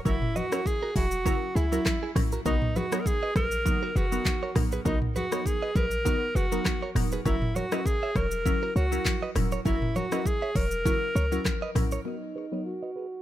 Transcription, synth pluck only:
0.05 0.29 F#3 medium
0.05 0.29 C#4 medium
0.05 0.29 E4 medium
0.05 0.29 A#4 loud
0.52 0.74 F#3 medium
0.52 0.74 C#4 medium
0.52 0.74 E4 medium
0.52 0.74 A#4 medium
1.25 1.49 F#3 medium
1.25 1.49 C#4 medium
1.25 1.49 E4 medium
1.25 1.49 A#4 loud
1.72 1.94 F#3 medium
1.72 1.94 C#4 medium
1.72 1.94 E4 medium
1.72 1.94 A#4 medium
2.15 2.39 F#3 medium
2.15 2.39 C#4 medium
2.15 2.39 E4 medium
2.15 2.39 A#4 medium
2.46 2.69 F#3 loud
2.46 2.69 B3 medium
2.46 2.69 D#4 medium
2.46 2.69 A#4 loud
2.92 3.14 F#3 medium
2.92 3.14 B3 medium
2.92 3.14 D#4 medium
2.92 3.14 A#4 medium
3.65 3.89 F#3 medium
3.65 3.89 B3 medium
3.65 3.89 D#4 medium
3.65 3.89 A#4 loud
4.12 4.34 F#3 medium
4.12 4.34 B3 medium
4.12 4.34 D#4 medium
4.12 4.34 A#4 medium
4.55 4.79 F#3 medium
4.55 4.79 B3 medium
4.55 4.79 D#4 medium
4.55 4.79 A#4 medium
4.85 5.09 F#3 medium
4.85 5.09 B3 medium
4.85 5.09 D#4 medium
4.85 5.09 A#4 loud
5.32 5.54 F#3 medium
5.32 5.54 B3 medium
5.32 5.54 D#4 medium
5.32 5.54 A#4 medium
6.05 6.29 F#3 medium
6.05 6.29 B3 medium
6.05 6.29 D#4 medium
6.05 6.29 A#4 loud
6.52 6.74 F#3 medium
6.52 6.74 B3 medium
6.52 6.74 D#4 medium
6.52 6.74 A#4 medium
6.95 7.19 F#3 medium
6.95 7.19 B3 medium
6.95 7.19 D#4 medium
6.95 7.19 A#4 medium
7.25 7.49 F#3 medium
7.25 7.49 C#4 medium
7.25 7.49 E4 medium
7.25 7.49 A#4 loud
7.72 7.94 F#3 medium
7.72 7.94 C#4 medium
7.72 7.94 E4 medium
7.72 7.94 A#4 medium
8.45 8.69 F#3 medium
8.45 8.69 C#4 medium
8.45 8.69 E4 medium
8.45 8.69 A#4 loud
8.92 9.14 F#3 medium
8.92 9.14 C#4 medium
8.92 9.14 E4 medium
8.92 9.14 A#4 medium
9.36 9.59 F#3 medium
9.36 9.59 C#4 medium
9.36 9.59 E4 medium
9.36 9.59 A#4 medium
9.65 9.89 F#3 medium
9.65 9.89 C#4 medium
9.65 9.89 E4 medium
9.65 9.89 A#4 loud
10.12 10.34 F#3 medium
10.12 10.34 C#4 medium
10.12 10.34 E4 medium
10.12 10.34 A#4 medium
10.85 11.09 F#3 loud
10.85 11.09 C#4 medium
10.85 11.09 E4 medium
10.85 11.09 A#4 loud
11.32 11.54 F#3 medium
11.32 11.54 C#4 medium
11.32 11.54 E4 medium
11.32 11.54 A#4 medium
11.75 11.99 F#3 medium
11.75 11.99 C#4 medium
11.75 11.99 E4 medium
11.75 11.99 A#4 medium
12.05 12.29 F#3 medium
12.05 12.29 B3 medium
12.05 12.29 D#4 medium
12.05 12.29 A#4 loud
12.52 12.74 F#3 medium
12.52 12.74 B3 medium
12.52 12.74 D#4 medium
12.52 12.74 A#4 medium

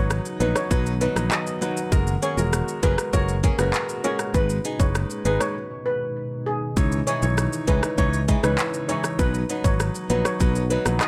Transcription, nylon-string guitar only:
0.40 0.57 F#3 medium
0.40 0.58 B3 medium
0.40 0.58 D#4 medium
1.01 1.18 F#3 medium
1.01 1.18 B3 medium
1.01 1.18 D#4 loud
1.46 muted nylon-string guitar stroke medium
1.61 1.78 F#3 medium
1.61 1.79 B3 medium
1.61 1.79 D#4 medium
2.22 2.39 A#3 medium
2.22 2.39 C#4 medium
2.22 2.40 G#4 medium
2.82 3.00 A#3 medium
2.82 2.97 C#4 medium
2.82 2.97 G#4 medium
2.98 muted nylon-string guitar stroke soft
3.43 3.58 A#3 medium
3.43 3.58 C#4 medium
3.43 3.57 G#4 loud
3.58 3.72 A#3 medium
3.58 3.72 C#4 medium
3.58 3.72 G#4 medium
4.04 4.21 A#3 medium
4.04 4.18 C#4 medium
4.04 4.18 G#4 medium
4.19 muted nylon-string guitar stroke soft
4.64 4.82 B3 medium
4.64 4.82 D#4 medium
4.64 4.82 G#4 medium
5.25 5.42 B3 medium
5.25 5.42 D#4 medium
5.25 5.43 G#4 medium
7.07 7.24 E3 medium
7.07 7.24 G#3 medium
7.07 7.24 D#4 medium
7.67 7.84 E3 medium
7.67 7.82 G#3 medium
7.67 7.81 D#4 medium
7.82 muted nylon-string guitar stroke soft
8.28 8.43 E3 medium
8.28 8.42 G#3 medium
8.28 8.42 D#4 loud
8.43 8.57 E3 medium
8.43 8.57 G#3 medium
8.43 8.57 D#4 medium
8.88 9.06 E3 medium
8.88 9.03 G#3 medium
8.88 9.03 D#4 medium
9.04 muted nylon-string guitar stroke soft
9.49 9.66 F#3 medium
9.49 9.67 B3 medium
9.49 9.67 D#4 medium
10.10 10.27 F#3 medium
10.10 10.27 B3 medium
10.10 10.27 D#4 medium
10.70 10.87 F#3 medium
10.70 10.88 B3 medium
10.70 10.88 D#4 loud

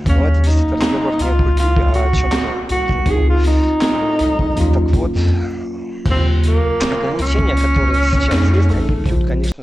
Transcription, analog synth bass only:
0.07 0.60 D#2 loud
0.65 0.72 C#2 soft
1.20 2.28 C#2 medium
2.70 3.04 C2 loud
3.07 3.60 C#2 loud
3.66 3.72 C2 soft
4.20 4.54 C2 medium
4.58 4.75 D#2 loud
4.78 4.93 D#2 medium
5.15 5.31 F2 medium
6.06 6.60 D#2 loud
6.65 6.71 C#2 soft
7.19 8.28 C#2 medium
8.32 8.71 F2 loud
8.69 9.03 A1 medium
9.06 9.52 A#1 loud

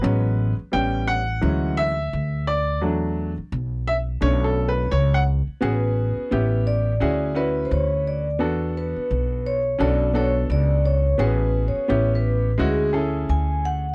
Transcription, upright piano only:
0.00 0.51 F#3 medium
0.00 0.51 G#3 medium
0.00 0.51 B3 medium
0.00 0.52 C#4 medium
0.00 0.54 B4 loud
0.72 1.21 G3 medium
0.72 1.21 B3 medium
0.72 1.21 C#4 medium
0.72 1.09 G5 loud
1.08 1.80 F#5 loud
1.41 1.91 E3 medium
1.41 1.91 F#3 medium
1.41 1.91 G#3 medium
1.41 1.91 C#4 medium
1.77 2.49 E5 loud
2.47 2.80 D5 medium
2.81 3.30 F#3 medium
2.81 3.31 A3 medium
2.81 3.31 D4 medium
3.87 3.95 E5 loud
4.21 5.22 A3 medium
4.21 5.23 C#4 medium
4.21 5.22 D4 medium
4.21 4.46 C#5 medium
4.44 4.69 A4 medium
4.68 4.92 B4 medium
4.91 5.16 C#5 medium
5.14 5.22 F#5 loud
5.61 6.30 B3 medium
5.61 6.30 C#4 medium
5.61 6.31 F#4 medium
5.61 6.32 G#4 medium
6.31 6.91 B3 medium
6.31 6.91 C#4 medium
6.31 6.92 E4 medium
6.31 6.92 G4 medium
7.00 7.31 C#4 medium
7.00 7.31 E4 medium
7.00 7.31 F#4 medium
7.00 7.31 G#4 medium
7.34 8.25 C#4 medium
7.34 8.26 E4 medium
7.34 8.26 F#4 medium
7.34 8.26 B4 medium
8.39 9.58 B3 medium
8.39 9.59 D4 medium
8.39 9.59 F#4 medium
8.39 9.59 A4 medium
9.79 10.09 C#4 medium
9.79 10.10 D4 medium
9.79 10.10 F#4 medium
9.79 10.10 A4 medium
10.13 11.04 B3 medium
10.13 11.05 D4 medium
10.13 11.05 F#4 medium
10.13 11.05 A4 medium
11.18 11.87 B3 medium
11.18 11.88 C#4 medium
11.18 11.89 F#4 medium
11.18 11.89 G#4 medium
11.88 12.49 B3 medium
11.88 12.49 C#4 medium
11.88 12.49 E4 medium
11.88 12.49 G4 medium
12.58 12.88 G#3 medium
12.58 12.89 C#4 medium
12.58 12.89 E4 medium
12.58 12.89 F#4 medium
12.93 13.83 C#4 medium
12.93 13.84 E4 medium
12.93 13.83 G#4 medium
12.93 13.84 A4 medium

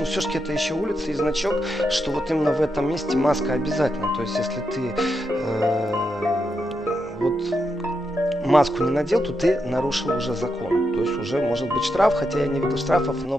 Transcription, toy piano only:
0.00 0.86 G4 medium
0.00 0.56 A#4 medium
0.00 0.55 D#5 medium
0.24 1.20 A#5 medium
0.56 1.20 D#5 medium
0.88 1.20 G4 medium
1.19 2.45 A#4 loud
1.50 2.76 G4 medium
1.50 1.79 C5 loud
1.80 2.47 C5 loud
1.80 2.45 D#5 medium
2.14 3.09 A#5 medium
2.45 3.11 A#4 medium
2.45 3.09 D#5 medium
2.77 3.07 G4 medium
3.08 4.37 C4 medium
3.08 3.40 G4 medium
3.41 4.67 G4 medium
3.71 4.34 D#5 medium
4.03 4.99 C6 medium
4.35 4.99 D#5 medium
4.68 5.00 G4 medium
4.98 6.25 C4 medium
4.98 5.31 A#4 loud
5.29 6.21 G#4 medium
5.29 5.44 C5 medium
5.62 6.28 C5 loud
5.62 6.24 F5 medium
5.93 6.89 C6 medium
6.22 6.57 G#4 medium
6.22 6.89 F5 medium
6.58 6.90 G#4 medium
6.87 6.91 A#4 loud
6.87 8.18 A#4 medium
7.21 8.17 F4 medium
7.52 8.17 D#5 medium
7.84 8.17 A#5 medium
8.17 8.82 D5 medium
8.49 8.82 F4 medium
8.80 8.83 A#4 loud
8.80 10.08 A#4 medium
9.12 10.41 G4 medium
9.12 9.27 C5 medium
9.43 10.10 C5 medium
9.43 10.09 D#5 medium
9.78 10.74 A#5 medium
10.08 10.75 A#4 loud
10.08 10.74 D#5 medium
10.42 10.74 G4 medium
10.71 12.27 F4 medium
10.75 12.01 C4 medium
11.06 12.32 A#4 medium
11.37 12.00 D5 medium
11.71 12.64 C6 medium
12.01 12.64 D5 medium
12.33 12.64 A#4 medium
12.63 13.26 C4 medium
12.63 12.92 G4 loud
12.94 13.26 G4 medium
12.94 13.26 A#4 medium

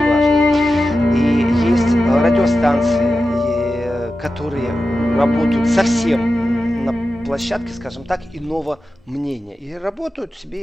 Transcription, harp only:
0.00 0.98 A#1 soft
0.00 0.72 F2 soft
0.00 0.47 F4 soft
0.00 0.23 A#4 soft
0.00 2.06 D5 soft
0.00 2.34 A5 soft
0.24 1.79 A#4 soft
0.49 1.25 F4 soft
0.73 1.51 F2 soft
0.99 4.53 A#1 soft
1.26 3.87 F4 soft
1.52 4.21 F2 soft
1.80 3.56 A#4 soft
2.07 2.64 D5 soft
2.35 2.93 A5 soft
2.66 3.24 D5 soft
2.94 6.84 A5 soft
3.25 7.15 D5 soft
3.57 7.47 A#4 soft
3.89 5.08 F4 soft
4.22 4.59 F2 soft
4.54 8.44 A#1 soft
4.65 8.55 F2 soft
4.76 8.58 F3 soft
4.87 8.20 A3 soft
4.98 8.04 D4 soft
5.09 8.15 F4 soft

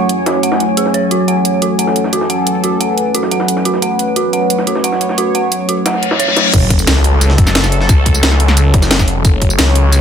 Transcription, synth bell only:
0.26 0.37 F#4 medium
0.43 0.54 F#5 medium
0.77 0.88 G#4 medium
0.94 1.10 C#5 medium
1.11 1.22 F#4 medium
1.28 1.39 F#5 medium
1.62 1.73 F#4 medium
1.79 1.90 F#5 medium
2.13 2.24 F#4 medium
2.30 2.41 F#5 medium
2.64 2.75 F#4 medium
2.81 2.92 F#5 medium
3.15 3.26 F#4 medium
3.31 3.43 F#5 medium
3.65 3.76 F#4 medium
3.82 3.93 F#5 medium
4.16 4.27 F#4 medium
4.33 4.44 F#5 medium
4.67 4.78 F#4 medium
4.84 4.95 F#5 medium
5.18 5.29 F#4 medium
5.35 5.46 F#5 medium
5.69 5.80 F#4 medium
5.86 5.97 F#5 medium
6.20 6.31 C#5 loud
6.36 6.48 C#5 medium

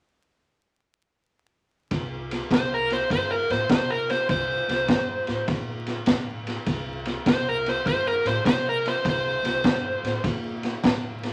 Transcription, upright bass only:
1.91 2.38 C2 medium
2.51 2.98 C2 medium
3.10 3.41 G2 medium
3.50 3.66 A2 medium
3.69 4.17 C3 medium
4.29 4.60 C2 medium
4.69 4.84 C2 medium
4.89 5.20 G2 medium
5.28 5.44 A2 medium
5.48 5.95 A#2 medium
6.07 6.54 A2 medium
6.67 7.14 C2 medium
7.26 7.73 C2 medium
7.86 8.17 G2 medium
8.25 8.41 A2 medium
8.45 8.93 C3 medium
9.05 9.36 C2 medium
9.43 9.60 C2 medium
9.64 9.95 G2 medium
10.03 10.20 A2 medium
10.23 10.71 A#2 medium
10.84 11.31 A2 medium

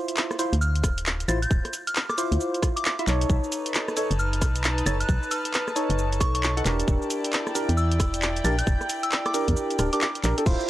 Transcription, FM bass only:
0.53 0.85 D2 loud
0.84 1.25 D1 medium
1.28 1.46 A1 loud
1.51 1.61 D1 medium
2.32 2.38 D2 loud
3.07 3.25 B1 medium
3.30 3.40 B1 medium
4.11 4.43 F#1 loud
4.42 4.83 B1 medium
4.86 5.04 F#1 loud
5.09 5.19 B1 loud
5.90 6.22 F#1 loud
6.21 6.62 B1 medium
6.65 6.83 E1 loud
6.88 6.98 E1 loud
7.69 8.01 E2 loud
8.00 8.41 E1 medium
8.44 8.62 A#1 loud
8.67 8.77 E1 loud
9.48 9.54 E2 loud
9.79 9.89 D1 loud
10.24 10.34 A#1 loud
10.46 10.56 D1 medium

